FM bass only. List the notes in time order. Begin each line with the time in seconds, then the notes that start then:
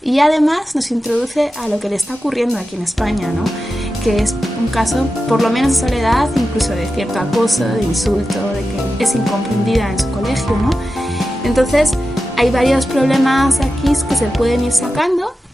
2.98 F1
3.34 F2
3.71 F1
3.95 G1
4.19 A1
4.67 C2
4.91 D2
5.28 D3
5.64 D2
5.88 D2
6.12 D2
6.36 D2
6.61 D2
7.21 D3
7.57 B2
7.82 B1
8.06 D2
8.54 B1
8.78 C2
9.14 C3
9.51 A#2
9.75 C2
9.99 C2
10.24 C2
10.48 G1
10.72 F1
11.08 F2
11.45 F1
11.69 G1
11.93 A1
12.41 C2
12.66 D2
13.02 D3
13.38 D2
13.62 D2
13.87 D2
14.11 D2
14.35 D2
14.95 D3